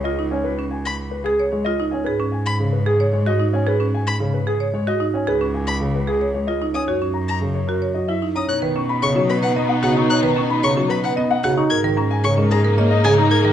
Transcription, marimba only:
0.05 0.23 F4 medium
0.19 0.36 D#4 medium
0.59 0.76 C#4 medium
1.26 1.43 G#4 medium
1.40 1.57 C#5 medium
1.66 1.83 F4 medium
1.80 1.97 D#4 medium
2.06 2.24 G#4 medium
2.20 2.37 C#4 medium
2.86 3.04 G#4 medium
3.00 3.17 C#5 medium
3.26 3.44 F#4 medium
3.40 3.57 D#4 medium
3.67 3.84 G#4 medium
3.80 3.97 C#4 medium
4.47 4.64 G#4 medium
4.60 4.78 C#5 medium
4.87 5.05 F#4 medium
5.00 5.18 D#4 medium
5.27 5.45 G#4 medium
5.41 5.58 C#4 medium
6.07 6.25 G#4 medium
6.21 6.39 C#5 medium
6.48 6.65 F4 medium
6.62 6.79 D#4 medium
6.88 7.05 F#4 medium
7.02 7.19 C#4 medium
7.69 7.86 F#4 medium
7.82 7.99 C#5 medium
8.09 8.26 E4 medium
8.22 8.40 D#4 medium
8.62 8.80 B4 medium
8.76 8.93 C#4 medium
9.02 9.20 C#5 medium
9.16 9.33 C#4 medium
9.43 9.60 B4 medium
9.56 9.73 D#5 medium
9.83 10.00 F#4 medium
9.96 10.14 D#4 medium
10.23 10.40 B4 medium
10.36 10.54 C#4 medium
10.63 10.81 C#5 medium
10.77 10.94 C#4 medium
11.04 11.21 B4 medium
11.17 11.34 D#5 medium
11.44 11.61 F#4 medium
11.58 11.75 D#4 medium
11.84 12.01 A#4 medium
11.97 12.15 C#4 medium
12.24 12.41 C#5 medium
12.38 12.55 C#4 medium
12.65 12.82 A#4 medium
12.78 12.95 D#5 medium
13.05 13.22 G#4 medium
13.18 13.35 D#4 medium
13.45 13.52 A#4 medium

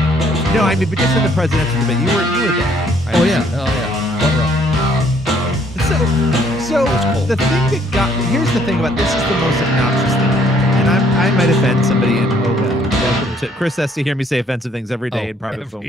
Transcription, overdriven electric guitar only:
0.00 0.45 D#2 loud
0.45 0.71 G2 medium
0.72 0.93 G2 medium
0.98 1.24 C3 loud
1.25 1.47 G2 medium
1.53 2.05 A#2 loud
2.07 2.59 F3 loud
2.60 2.86 F2 medium
2.88 3.08 F2 medium
3.14 3.39 A#2 loud
3.42 3.62 F2 medium
3.67 4.19 G#2 loud
4.20 4.72 D#3 loud
4.73 4.99 C2 loud
5.00 5.21 C2 medium
5.26 5.52 F2 loud
5.53 5.74 C2 medium
5.80 6.32 D#2 loud
6.33 6.85 A#2 loud
6.86 7.11 G2 loud
7.12 7.33 G2 medium
7.40 7.65 C3 loud
7.66 7.87 G2 medium
7.94 8.45 A#2 loud
8.46 8.97 A#2 loud
8.97 12.85 C2 medium
8.97 12.85 G2 medium
8.97 12.86 C3 loud
8.97 12.86 G3 medium
8.97 12.86 A#3 loud
8.97 12.87 E4 loud
12.91 13.15 C2 medium
12.91 13.16 G2 medium
12.91 13.16 C3 medium
12.91 13.17 G3 medium
12.91 13.17 A#3 medium
12.91 13.17 E4 loud

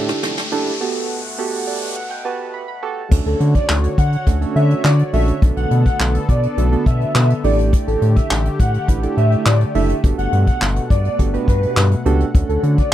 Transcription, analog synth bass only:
0.00 0.13 A2 medium
0.23 0.42 F1 loud
0.52 0.71 F#1 medium
3.12 3.21 D2 loud
3.26 3.35 D2 loud
3.40 3.59 D3 loud
3.69 3.88 D2 loud
3.98 4.17 D3 loud
4.27 4.46 D2 loud
4.56 4.75 D3 loud
4.85 5.03 D3 loud
5.13 5.32 A#1 loud
5.42 5.52 B1 loud
5.57 5.66 B1 loud
5.71 5.90 B2 loud
6.00 6.19 B1 loud
6.29 6.48 B2 loud
6.57 6.76 B1 loud
6.86 7.05 B2 loud
7.15 7.34 B2 loud
7.44 7.72 A1 loud
7.87 7.97 A1 loud
8.02 8.21 A2 loud
8.31 8.49 A1 loud
8.60 8.78 A2 loud
8.88 9.07 A1 loud
9.17 9.36 A2 loud
9.46 9.65 A2 loud
9.75 9.94 F#1 medium
10.04 10.13 G1 loud
10.18 10.28 G1 medium
10.33 10.51 G2 loud
10.61 10.80 G1 loud
10.90 11.09 G2 loud
11.19 11.38 G1 loud
11.48 11.67 G2 loud
11.77 11.96 G2 loud
12.06 12.24 C#2 medium
12.35 12.44 D2 loud
12.49 12.58 D2 medium
12.63 12.82 D3 loud

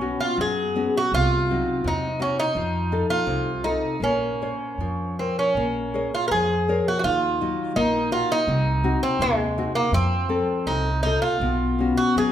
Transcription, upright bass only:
0.00 0.10 B1 medium
0.38 0.86 F#2 medium
1.12 1.58 C2 medium
1.84 2.30 E2 medium
2.55 3.01 F2 medium
3.26 3.74 C2 medium
4.00 4.51 A#1 medium
4.78 5.28 F2 medium
5.55 6.04 A#1 medium
6.31 6.79 F2 medium
7.04 7.50 D#2 medium
7.76 8.22 A#1 medium
8.47 8.94 C2 medium
9.19 9.67 D#2 medium
9.92 10.40 F2 medium
10.66 11.15 C2 medium
11.40 11.90 B1 medium
12.16 12.31 F#2 medium

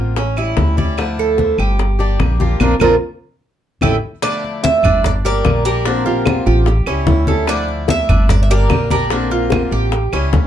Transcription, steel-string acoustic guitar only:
0.00 0.15 D3 soft
0.00 0.16 A#3 soft
0.00 0.16 C4 soft
0.00 0.16 F4 soft
0.17 muted steel-string acoustic guitar stroke medium
0.36 0.57 G3 soft
0.36 0.57 C#4 medium
0.36 0.56 E4 medium
0.57 0.77 E3 soft
0.57 0.77 G3 soft
0.57 0.77 C#4 medium
0.57 0.76 E4 soft
0.77 0.97 G3 medium
0.77 0.97 C#4 medium
0.77 0.97 E4 medium
0.97 1.37 D3 medium
0.97 1.37 F3 medium
0.97 1.37 A3 medium
0.97 1.38 D4 medium
0.97 1.38 E4 medium
1.38 1.78 F3 soft
1.38 1.78 A3 soft
1.38 1.79 D4 soft
1.38 1.79 E4 medium
1.79 muted steel-string acoustic guitar stroke medium
1.99 2.18 G3 soft
1.99 2.19 A#3 medium
1.99 2.19 D4 medium
1.99 2.19 G4 medium
2.19 2.39 G3 soft
2.19 2.39 A#3 soft
2.19 2.39 D4 soft
2.19 2.39 G4 medium
2.40 2.60 G3 soft
2.40 2.59 A#3 medium
2.40 2.59 D4 medium
2.40 2.59 G4 medium
2.60 2.73 A#3 medium
2.60 2.73 C4 medium
2.60 2.73 D4 medium
2.81 2.94 A#3 medium
2.81 2.94 C4 medium
2.81 2.94 D4 medium
3.82 3.95 A3 medium
3.82 3.95 C#4 medium
3.82 3.95 E4 medium
4.22 4.63 D3 medium
4.22 4.62 F3 medium
4.22 4.62 A3 medium
4.22 4.63 D4 medium
4.22 4.63 E4 medium
4.63 5.03 F3 soft
4.63 5.03 A3 medium
4.63 5.04 D4 soft
4.63 5.04 E4 medium
5.05 muted steel-string acoustic guitar stroke medium
5.25 5.43 G3 medium
5.25 5.44 A#3 medium
5.25 5.44 D4 medium
5.25 5.44 G4 medium
5.45 5.64 G3 medium
5.45 5.65 A#3 soft
5.45 5.65 D4 soft
5.45 5.64 G4 medium
5.66 5.86 G3 medium
5.66 5.85 A#3 medium
5.66 5.85 D4 medium
5.66 5.85 G4 medium
5.86 6.25 D3 medium
5.86 6.26 A#3 medium
5.86 6.26 C4 medium
5.86 6.27 F4 medium
6.27 6.66 D3 soft
6.27 6.67 A#3 medium
6.27 6.67 C4 medium
6.27 6.67 F4 medium
6.67 muted steel-string acoustic guitar stroke medium
6.87 7.07 G3 medium
6.87 7.07 C#4 medium
6.87 7.07 E4 medium
7.08 7.27 E3 soft
7.08 7.27 G3 soft
7.08 7.27 C#4 medium
7.08 7.27 E4 medium
7.28 7.48 G3 medium
7.28 7.48 C#4 medium
7.28 7.47 E4 medium
7.48 7.88 D3 medium
7.48 7.87 F3 medium
7.48 7.88 A3 medium
7.48 7.89 D4 medium
7.48 7.89 E4 medium
7.88 8.29 F3 medium
7.88 8.29 A3 soft
7.88 8.29 D4 medium
7.88 8.29 E4 medium
8.30 muted steel-string acoustic guitar stroke medium
8.50 8.70 G3 medium
8.50 8.70 A#3 medium
8.50 8.70 D4 medium
8.50 8.70 G4 medium
8.71 8.90 G3 soft
8.71 8.90 A#3 medium
8.71 8.91 D4 medium
8.71 8.90 G4 medium
8.91 9.11 G3 medium
8.91 9.11 A#3 medium
8.91 9.11 D4 medium
8.91 9.11 G4 medium
9.11 9.51 D3 medium
9.11 9.51 A#3 medium
9.11 9.52 C4 medium
9.11 9.52 F4 medium
9.52 9.92 D3 soft
9.52 9.92 A#3 soft
9.52 9.92 C4 soft
9.52 9.92 F4 medium
9.92 muted steel-string acoustic guitar stroke medium
10.13 10.32 G3 medium
10.13 10.32 C#4 medium
10.13 10.32 E4 medium
10.33 10.46 E3 soft
10.33 10.46 G3 soft
10.33 10.46 C#4 medium
10.33 10.46 E4 medium

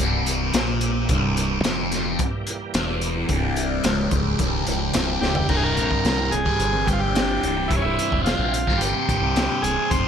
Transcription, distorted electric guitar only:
0.00 0.53 C2 loud
0.54 1.08 A#2 loud
1.10 1.64 C2 loud
1.65 2.19 F2 loud
2.75 3.29 E2 loud
3.30 3.84 C2 loud
3.85 4.11 C#2 medium
4.12 4.39 C#2 medium
4.40 4.67 C2 medium
4.68 4.94 C#2 loud
4.96 5.22 C2 loud
5.22 5.49 C#2 loud
5.49 5.77 C2 medium
5.49 5.77 G2 medium
5.49 5.79 C3 loud
5.77 6.04 C2 medium
5.77 6.05 G2 medium
5.77 6.07 C3 medium
6.05 6.32 C2 medium
6.05 6.21 G2 medium
6.05 6.19 C3 medium
6.19 6.32 G2 medium
6.19 6.33 C3 medium
6.32 muted distorted electric guitar stroke soft
6.46 6.75 G2 medium
6.46 6.72 C3 medium
6.74 6.87 G2 medium
6.74 6.88 C3 medium
6.86 7.13 C2 medium
6.86 7.03 G2 medium
6.86 7.01 C3 medium
7.02 7.15 G2 medium
7.02 7.17 C3 medium
7.14 7.41 C2 medium
7.14 7.43 G2 medium
7.14 7.44 C3 medium
7.42 7.68 C2 medium
7.42 7.58 G2 medium
7.42 7.54 C3 medium
7.55 7.70 G2 medium
7.55 7.72 C3 medium
7.70 7.97 C2 medium
7.70 7.98 G2 medium
7.70 8.00 C3 loud
7.98 8.24 C2 medium
7.98 8.25 G2 medium
7.98 8.27 C3 medium
8.25 8.52 C2 medium
8.25 8.41 G2 medium
8.25 8.37 C3 medium
8.38 8.53 G2 medium
8.38 8.54 C3 medium
8.54 muted distorted electric guitar stroke soft
8.68 8.97 G2 medium
8.68 8.93 C3 medium
8.94 9.08 G2 medium
8.94 9.10 C3 medium
9.08 9.35 C2 medium
9.08 9.25 G2 medium
9.08 9.22 C3 medium
9.23 9.37 G2 medium
9.23 9.38 C3 medium
9.37 9.62 C2 medium
9.37 9.63 G2 medium
9.37 9.65 C3 medium
9.63 9.89 C2 medium
9.63 9.78 G2 medium
9.63 9.75 C3 medium
9.76 9.90 G2 medium
9.76 9.89 C3 medium
9.91 10.08 F2 medium
9.91 10.08 C3 medium
9.91 10.08 F3 loud

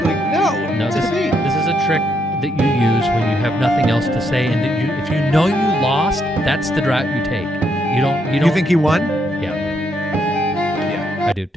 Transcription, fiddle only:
0.05 0.25 G4 medium
0.27 0.49 D#4 medium
0.48 0.69 D4 medium
0.67 0.88 D#4 medium
0.88 1.33 F4 medium
1.31 2.37 G4 medium
2.59 2.78 G#4 medium
2.80 3.03 G4 medium
3.01 3.23 F4 medium
3.21 3.43 D#4 medium
3.41 3.82 D4 medium
3.83 4.06 D4 medium
4.04 4.25 C4 medium
4.26 4.46 D4 medium
4.46 4.90 D#4 medium
4.88 5.12 D4 medium
5.10 5.31 D#4 medium
5.29 5.54 F4 medium
5.52 5.75 G4 medium
5.74 5.93 G#4 medium
5.93 6.38 G4 medium
6.37 6.66 D4 medium
6.66 6.78 D4 medium
6.77 6.98 D#4 medium
6.98 7.38 D4 medium
7.42 7.63 D4 medium
7.61 8.06 G#4 medium
8.04 8.23 F4 medium
8.24 8.63 D#4 medium
8.88 9.27 D4 medium
9.30 9.53 D4 medium
9.51 9.93 D#4 medium
9.92 10.15 D4 medium
10.13 10.54 G#4 medium
10.55 10.79 F4 medium
10.77 11.00 D#4 medium
10.98 11.17 D4 medium
11.18 11.32 F4 medium

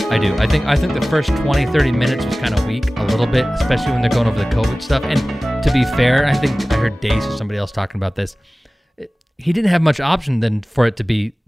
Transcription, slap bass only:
0.12 0.21 E2 medium
0.24 0.35 B1 loud
0.38 0.47 C2 loud
0.50 0.70 C#2 loud
0.90 1.09 C#2 loud
1.28 1.47 C#2 loud
1.54 1.64 C#3 medium
1.67 1.76 E2 medium
1.93 2.02 C#2 medium
2.05 2.16 C#3 loud
2.19 2.28 C#2 medium
2.45 2.54 A#1 medium
2.57 2.67 B1 loud
2.97 3.06 A1 loud
3.09 3.28 A1 medium
3.34 3.54 G#1 loud
3.60 3.80 A1 medium
3.86 4.06 B1 medium
4.12 4.32 B1 medium
4.38 4.57 A#1 medium
4.64 4.74 B1 loud
5.03 5.13 D2 loud
5.15 5.35 C#2 loud
5.41 5.61 B1 loud
5.67 5.87 B1 medium
5.93 6.12 A1 loud
6.19 6.38 G#1 loud
6.44 6.64 C2 medium
6.70 6.86 C#2 loud
7.10 7.34 C#2 loud

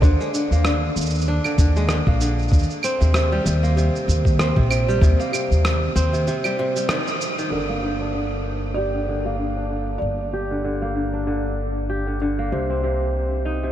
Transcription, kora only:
0.00 0.34 D3 loud
0.00 0.52 A#3 medium
0.00 1.28 D4 medium
0.20 0.38 G#3 medium
0.35 0.64 D3 medium
0.52 2.07 A#3 medium
0.66 1.44 D3 medium
1.28 2.96 D4 loud
1.45 1.58 D3 medium
1.59 1.89 D3 medium
1.77 1.94 G#3 medium
1.90 2.20 D3 medium
2.08 3.63 A#3 medium
2.21 2.57 D3 medium
2.84 4.39 C4 medium
3.01 3.14 C3 medium
3.15 3.45 C3 medium
3.32 4.87 G3 medium
3.46 3.76 C3 medium
3.63 5.19 A#3 medium
3.77 4.56 C3 medium
4.39 5.95 C4 medium
4.57 4.69 C3 medium
4.71 5.01 C3 medium
4.88 6.44 G3 medium
5.02 5.32 C3 medium
5.19 7.12 A#3 medium
5.33 6.12 C3 medium
5.96 7.76 C4 medium
6.13 6.26 C3 medium
6.28 6.58 C3 medium
6.45 6.75 G3 medium
6.59 6.94 C3 medium
6.76 6.94 G3 medium
6.90 7.37 D#3 medium
7.39 7.57 D#3 medium
7.52 7.82 D3 medium
7.69 9.25 A#3 medium
7.83 8.14 D3 medium
8.01 9.56 D4 medium
8.15 8.93 D3 medium
8.77 10.19 G4 medium
8.95 9.07 D3 medium
9.09 9.38 D3 medium
9.26 10.81 A#3 medium
9.39 9.69 D3 medium
9.57 11.13 D4 medium
9.71 10.50 D3 medium
10.33 11.75 G4 medium
10.51 10.63 D3 medium
10.64 10.95 D3 medium
10.82 12.38 A#3 medium
10.96 11.26 D3 medium
11.13 12.81 D4 medium
11.27 12.06 D3 medium
11.90 13.31 G4 medium
12.07 12.20 D3 medium
12.22 12.57 D3 medium
12.39 13.72 A#3 medium
12.52 12.82 C3 medium
12.70 13.72 C4 medium
12.84 13.62 C3 medium
13.45 13.72 D#4 medium
13.63 13.72 C3 medium

